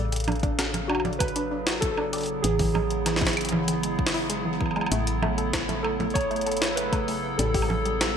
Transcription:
Already playing: A1 C#3 A4
0.04 F#3
0.12 closed hi-hat
0.16 closed hi-hat
0.20 closed hi-hat
0.24 D4, closed hi-hat
0.28 closed hi-hat, low conga, high woodblock
0.32 closed hi-hat
0.36 closed hi-hat
0.39 D4, kick, closed hi-hat
0.43 closed hi-hat
0.59 F#4, snare, closed hi-hat, high woodblock
0.74 closed hi-hat, low conga
0.88 D4 E4 F#4, high woodblock
0.95 B3, high woodblock
1.00 high woodblock
1.05 D5, closed hi-hat, low conga
1.13 closed hi-hat
1.19 B4, kick, closed hi-hat, high woodblock
1.28 closed hi-hat
1.36 D4, closed hi-hat
1.51 D4
1.67 F#4, snare
1.81 A4, kick, closed hi-hat
1.97 D4, high woodblock
2.13 D5, closed hi-hat, open hi-hat
2.16 open hi-hat
2.18 open hi-hat
2.21 open hi-hat
2.23 open hi-hat
2.26 open hi-hat
2.42 A1 E3 G#4, closed hi-hat
2.59 E3, kick, open hi-hat
2.74 G#3 G#4, low conga, high woodblock
2.91 closed hi-hat
3.06 E3, snare, closed hi-hat, high woodblock
3.16 snare
3.21 E4, kick, closed hi-hat, low conga
3.25 snare, closed hi-hat
3.29 closed hi-hat
3.33 closed hi-hat
3.37 closed hi-hat, high woodblock
3.41 closed hi-hat
3.45 closed hi-hat
3.49 E3, closed hi-hat, low conga
3.56 G#4
3.68 E3, closed hi-hat
3.83 G#3, closed hi-hat
3.99 kick
4.07 snare
4.14 E4, open hi-hat
4.30 G#3, closed hi-hat
4.45 E3
4.60 E3, kick, high woodblock
4.66 high woodblock
4.71 high woodblock
4.76 G#3, high woodblock
4.81 high woodblock
4.86 high woodblock
4.92 A1 A3, closed hi-hat
5.07 closed hi-hat
5.22 A3, low conga, high woodblock
5.38 A4, closed hi-hat
5.53 kick, snare, closed hi-hat, high woodblock
5.69 A3, closed hi-hat, low conga
5.83 A3 A4, high woodblock
6.00 A3 A4, closed hi-hat, low conga
6.10 C#5, closed hi-hat
6.15 kick, closed hi-hat, high woodblock
6.21 closed hi-hat
6.31 A3, closed hi-hat
6.36 closed hi-hat
6.41 closed hi-hat
6.46 A4, closed hi-hat
6.52 closed hi-hat
6.57 closed hi-hat
6.62 snare
6.76 A3 B4, closed hi-hat
6.93 A3, kick, closed hi-hat, high woodblock
7.08 A3, open hi-hat
7.38 A1 G3 A4, closed hi-hat
7.54 G4, kick, open hi-hat
7.62 high woodblock
7.69 A4, low conga
7.85 G3, closed hi-hat
8.01 G3, snare, closed hi-hat, high woodblock

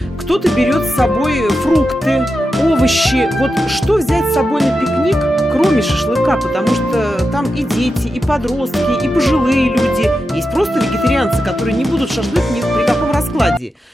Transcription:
Already playing: F1 C3 F3 A3 F4
0.21 closed hi-hat
0.46 F1 D5, snare, closed hi-hat
0.72 A1, closed hi-hat
0.98 F1 C5, kick, closed hi-hat
1.24 F1, closed hi-hat
1.50 F1 C5, snare, closed hi-hat
1.75 F1, kick, closed hi-hat
2.01 C2 E3 G3 E4 E5, closed hi-hat
2.27 closed hi-hat
2.53 C2 E5, snare, closed hi-hat
2.79 E2, kick, closed hi-hat
3.05 C2 G5, kick, closed hi-hat
3.31 C2, closed hi-hat
3.57 C2, snare, closed hi-hat
3.83 C2, kick, closed hi-hat
4.08 D2 D3 F3 A3 F4 A4, kick, closed hi-hat
4.34 closed hi-hat
4.60 D2 E5, snare, closed hi-hat
4.86 F2, closed hi-hat
5.12 D2 D5, kick, closed hi-hat
5.38 D2, closed hi-hat
5.64 D2, snare, closed hi-hat
5.89 D2, kick, closed hi-hat
6.15 A#1 C3 A#3 D4 C5, closed hi-hat
6.41 closed hi-hat
6.67 A#1, snare, closed hi-hat
6.93 D2, closed hi-hat
7.19 A#1, kick, closed hi-hat
7.45 A#1, closed hi-hat
7.71 A#1, snare, closed hi-hat
7.96 A#1, kick, closed hi-hat
8.22 F1 A3 F4, kick, closed hi-hat
8.48 closed hi-hat
8.74 F1 D5, snare, closed hi-hat
9.00 A1, closed hi-hat
9.26 F1 C5, kick, closed hi-hat
9.52 F1, closed hi-hat
9.77 F1 C5, snare, closed hi-hat
10.03 F1 D5, kick, closed hi-hat
10.29 C2 C3 E3 G3 E4 E5, closed hi-hat
10.55 closed hi-hat
10.81 C2, snare, closed hi-hat
11.07 E2, kick, closed hi-hat
11.33 C2, kick, snare, closed hi-hat
11.46 snare
11.59 C2, snare, closed hi-hat
11.71 snare
11.85 C2, snare, closed hi-hat
11.97 snare
12.10 C2, snare, closed hi-hat
12.23 snare
12.36 A#1 C3 F3 A#3 D4 A#4 C5, kick, closed hi-hat, crash
12.62 A#1 F4 D5, closed hi-hat
12.75 F4
12.87 A#1, snare, closed hi-hat
13.01 D4
13.13 A#1 C4, kick, closed hi-hat
13.40 A#1 D4 F5, kick, closed hi-hat
13.53 D4

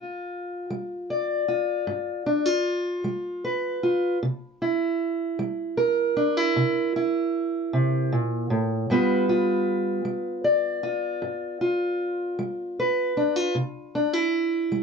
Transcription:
Already playing: G2 F4
0.70 G3
1.10 D5
1.48 F4
1.87 G2
2.26 D4
2.45 F4
3.04 G3
3.44 B4
3.83 F4
4.23 C3
4.62 E4
5.39 G3
5.77 A#4
6.17 D4
6.37 E4
6.56 C3
6.96 E4
7.73 C3
8.12 A#2
8.50 A2
8.90 G2 G3 B3 F4 B4
9.29 F4
10.05 G3
10.44 D5
10.83 F4
11.22 G2
11.61 F4
12.39 G3
12.80 B4
13.17 D4
13.36 F4
13.55 C3
13.95 D4
14.13 E4
14.72 G3

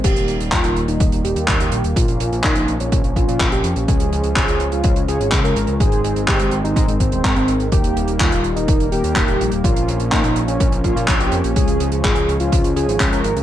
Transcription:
0.04 D#1 D#3 G3 A#3 G4, kick, closed hi-hat, crash
0.16 D#1, closed hi-hat
0.28 D#1, closed hi-hat
0.40 D#1, closed hi-hat
0.52 D#2 F4, kick, clap, closed hi-hat
0.64 D#1, closed hi-hat
0.76 D#1, closed hi-hat
0.88 D#1 D#4, closed hi-hat
1.00 D#1, kick, closed hi-hat
1.12 D#1, closed hi-hat
1.24 D#1 G4, closed hi-hat
1.36 D#2, closed hi-hat
1.48 D#1, kick, clap, closed hi-hat
1.60 D#1 G4, closed hi-hat
1.72 A#1, closed hi-hat
1.84 D#1, closed hi-hat
1.96 A#1 F3 C#4 F4, kick, closed hi-hat
2.08 A#1, closed hi-hat
2.20 A#1, closed hi-hat
2.33 A#1, closed hi-hat
2.44 A#2 D#4, kick, clap, closed hi-hat
2.55 A#1, closed hi-hat
2.68 A#1, closed hi-hat
2.80 A#1 C#4, closed hi-hat
2.92 A#1, kick, closed hi-hat
3.04 A#1, closed hi-hat
3.16 A#1 F4, kick, closed hi-hat
3.28 A#2, closed hi-hat
3.40 A#1, kick, clap, closed hi-hat
3.52 A#1 G4, closed hi-hat
3.64 F2, closed hi-hat
3.76 A#1, closed hi-hat
3.88 C#2 G#3 C#4 F4 G#4 C#5, kick, closed hi-hat
4.00 C#2, closed hi-hat
4.12 C#2, closed hi-hat
4.24 C#2, closed hi-hat
4.36 G#1 G#4, kick, clap, closed hi-hat
4.48 C#2, closed hi-hat
4.60 C#2, closed hi-hat
4.72 C#2 F4, closed hi-hat
4.84 C#2, kick, closed hi-hat
4.96 C#2, closed hi-hat
5.08 C#2 G#3 C#4 F4 G#4 C#5, closed hi-hat
5.20 G#1, closed hi-hat
5.32 C#2, kick, clap, closed hi-hat
5.44 C#2 A#4, closed hi-hat
5.56 G#1, closed hi-hat
5.67 C#2, closed hi-hat
5.80 G#1 D#3 G#3 C4 D#4 G#4 C5, kick, closed hi-hat
5.92 G#1, closed hi-hat
6.04 G#1, closed hi-hat
6.16 G#1, closed hi-hat
6.28 G#2 G4, kick, clap, closed hi-hat
6.39 G#1, closed hi-hat
6.51 G#1, closed hi-hat
6.64 G#1 D#4, closed hi-hat
6.76 G#2, kick, closed hi-hat
6.88 G#1, closed hi-hat
7.00 G#1 C4, kick, closed hi-hat
7.12 D#1 G#3 C4 D#4 C5, closed hi-hat
7.24 G#2 G#3 C4 D#4 A#4, kick, clap, closed hi-hat
7.36 G#1 C4, closed hi-hat
7.48 G#1, closed hi-hat
7.60 G#1, closed hi-hat
7.72 D#1 G3 A#3 D#4 G4 A#4, kick, closed hi-hat
7.84 D#1, closed hi-hat
7.96 D#1, closed hi-hat
8.08 D#1, closed hi-hat
8.20 D#2 F4, kick, clap, closed hi-hat
8.32 D#1, closed hi-hat
8.44 D#1, closed hi-hat
8.56 D#1 D#4, closed hi-hat
8.68 D#1, kick, closed hi-hat
8.80 D#1, closed hi-hat
8.92 D#1 G3 A#3 D#4 G4 A#4, closed hi-hat
9.04 D#2, closed hi-hat
9.16 D#1, kick, clap, closed hi-hat
9.28 D#1 G4, closed hi-hat
9.40 A#1, closed hi-hat
9.52 D#1, closed hi-hat
9.64 A#1 F3 A#3 C#4 F4 C#5, kick, closed hi-hat
9.76 A#1, closed hi-hat
9.88 A#1, closed hi-hat
10.00 A#1, closed hi-hat
10.12 A#2 D#4, kick, clap, closed hi-hat
10.24 A#1, closed hi-hat
10.36 A#1, closed hi-hat
10.48 A#1 C#4, closed hi-hat
10.60 A#1, kick, closed hi-hat
10.72 A#1, closed hi-hat
10.84 A#1 A#3 C#4 F4 C#5, kick, closed hi-hat
10.96 A#2, closed hi-hat
11.08 A#1, kick, clap, closed hi-hat
11.20 A#1 G4, closed hi-hat
11.32 F2, closed hi-hat
11.44 A#1, closed hi-hat
11.56 C#2 F3 G#3 C#4 F4 G#4 C#5, kick, closed hi-hat
11.68 C#2, closed hi-hat
11.80 C#2, closed hi-hat
11.92 C#2, closed hi-hat
12.04 G#1 G#4, kick, clap, closed hi-hat
12.16 C#2, closed hi-hat
12.28 C#2, closed hi-hat
12.40 C#2 F4, closed hi-hat
12.52 C#2, kick, closed hi-hat
12.64 C#2, closed hi-hat
12.76 C#2 G#3 C#4 F4 G#4 C#5, closed hi-hat
12.88 G#1, closed hi-hat
13.00 C#2, kick, clap, closed hi-hat
13.12 C#2 A#4, closed hi-hat
13.24 G#1, closed hi-hat
13.36 C#2, closed hi-hat

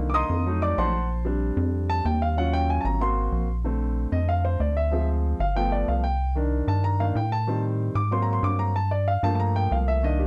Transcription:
Already playing: C2 D3 D#3 A#3
0.10 D6
0.14 D#5 A#5 C6 D#6
0.30 F2
0.46 F#3 A3 D#4
0.62 D5 D6
0.78 A#1 C5 F#5 A5 C6
1.25 G3 C4 D4
1.57 F2
1.90 A5
2.05 D#2 G5
2.22 F5
2.37 F#3 C#4 F4 F#5
2.53 G5
2.70 G#5
2.81 G#1 A5
2.85 A#5
3.01 A#3 C4 F#4 C6
3.32 A#1
3.64 D3 A3 C4
4.12 F2 D#5
4.29 F5
4.45 C5
4.60 D2 D5
4.77 E5
4.92 F3 G#3 C4
5.39 G1 F5
5.56 F3 A3 B3 G5
5.72 D5
5.88 C2 F5
6.04 G5
6.35 D#3 D4 A#4
6.67 G2 A5
6.84 A#5
7.00 D#3 A#3 D4 F5
7.15 A2 G5
7.32 A5
7.47 D#3 G3 C4
7.95 G#2 D6
8.11 F#3 A#3 C4 C6
8.22 A#5
8.33 C6
8.43 G2 D6
8.59 A#5
8.76 A5
8.91 D5
9.08 F5
9.23 G2 F3 A3 A#3 A5
9.35 A5
9.40 A#5
9.56 G5
9.71 C2 F5
9.88 E5
10.03 D#3 A#3 D4 D#5
10.20 G4

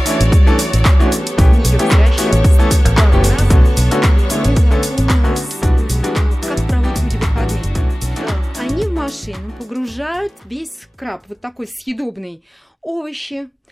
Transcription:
Already playing: E4 F#4 C#5 D5
0.05 E3 A3 C#4 D4 E4, open hi-hat, cabasa
0.20 A1, closed hi-hat, cabasa
0.32 kick, closed hi-hat, cabasa
0.46 E3 A3 C#4 D4 A4, cabasa
0.59 open hi-hat, cabasa
0.73 A1, closed hi-hat, cabasa
0.85 kick, clap, closed hi-hat, cabasa
0.99 E3 A3 C#4 D4 F#4, cabasa
1.12 B3 G4 A4 C#5, open hi-hat, cabasa
1.27 closed hi-hat, cabasa
1.38 B1 E3 A3 B3 C#4 G4, kick, closed hi-hat, cabasa
1.53 cabasa
1.65 B1, open hi-hat, cabasa
1.79 E3 A3 B3 C#4 G4, closed hi-hat, cabasa
1.91 kick, clap, closed hi-hat, cabasa
2.06 cabasa
2.17 E3 A3 B3 C#4 F#4, open hi-hat, cabasa
2.32 A1, closed hi-hat, cabasa
2.44 kick, closed hi-hat, cabasa
2.58 E3 A3 B3 C#4 A4, cabasa
2.71 kick, open hi-hat, cabasa
2.85 A1, closed hi-hat, cowbell, cabasa
2.97 kick, clap, closed hi-hat, cabasa
3.11 F#1 E3 A3 B3 C#4 G4, cabasa
3.24 open hi-hat, cabasa
3.38 F#1, closed hi-hat, cabasa
3.50 B1 D3 A3 B3 C#4 D4 F#4 C#5, kick, closed hi-hat, cabasa
3.65 cabasa
3.77 B1, open hi-hat, cabasa
3.91 D3 A3 B3 C#4 F#4, closed hi-hat, cabasa
4.03 kick, clap, closed hi-hat, cabasa
4.18 cabasa
4.29 D3 A3 B3 C#4 E4, open hi-hat, cabasa
4.44 A1, closed hi-hat, cabasa
4.56 kick, closed hi-hat, cabasa
4.70 D3 A3 B3 C#4 A4, cabasa
4.83 open hi-hat, cabasa
4.98 A1, closed hi-hat, cabasa
5.09 kick, clap, closed hi-hat, cabasa
5.24 D3 A3 B3 C#4 F#4, cabasa
5.36 G3 D4 E4 F#4, open hi-hat, cabasa
5.51 closed hi-hat, cabasa
5.62 B1 E3 G3 B3 D4 F#4, kick, closed hi-hat, cabasa
5.78 cabasa
5.90 B1, open hi-hat, cabasa
6.03 E3 G3 B3 D4 F#4, closed hi-hat, cabasa
6.16 kick, clap, closed hi-hat, cabasa
6.31 cabasa
6.42 E3 G3 B3 D4 E4, open hi-hat, cabasa
6.57 A1, closed hi-hat, cabasa
6.69 kick, closed hi-hat, cabasa
6.83 E3 G3 B3 D4 G4, cabasa
6.96 D2, kick, open hi-hat, cabasa
7.10 A1, closed hi-hat, cabasa
7.22 kick, clap, closed hi-hat, cabasa
7.36 E3 G3 B3 D4 F#4, cabasa
7.49 open hi-hat, cabasa
7.63 F#1, closed hi-hat, cabasa
7.75 B1 E3 A3 C#4 D4 F#4, kick, closed hi-hat, cabasa
7.90 cabasa
8.02 B1, open hi-hat, cabasa
8.16 E3 A3 C#4 D4 F#4, closed hi-hat, cabasa
8.28 kick, clap, closed hi-hat, cabasa
8.43 cabasa
8.55 E3 A3 C#4 D4 E4, open hi-hat, cabasa
8.69 A1, closed hi-hat, cabasa
8.82 kick, closed hi-hat, cabasa
8.96 E3 A3 C#4 D4 A4, cabasa
9.08 open hi-hat, cabasa
9.23 A1, closed hi-hat, cabasa
9.34 kick, clap, closed hi-hat, cabasa
9.49 E3 A3 C#4 D4 F#4, cabasa
9.61 B3 G4 A4 C#5, open hi-hat, cabasa
9.75 closed hi-hat, cabasa
9.87 B1 E3 A3 B3 C#4 G4, kick, closed hi-hat, cabasa
10.02 cabasa
10.14 B1, open hi-hat, cabasa
10.28 E3 A3 B3 C#4 G4, closed hi-hat, cabasa
10.41 kick, clap, closed hi-hat, cowbell, cabasa
10.56 cabasa
10.67 E3 A3 B3 C#4 F#4, open hi-hat, cabasa
10.82 A1, closed hi-hat, cabasa
10.94 kick, closed hi-hat, cabasa
11.08 F#1 E3 A3 B3 C#4 A4, cabasa
11.20 A1 E3 A3 B3 C#4 A4, kick, open hi-hat, cabasa
11.35 F#1, closed hi-hat, cowbell, cabasa
11.47 E3 A3 B3 C#4 G4, kick, clap, closed hi-hat, cabasa
11.62 cabasa
11.73 open hi-hat, cabasa
11.88 E3 A3 B3 C#4 G4, closed hi-hat, cabasa

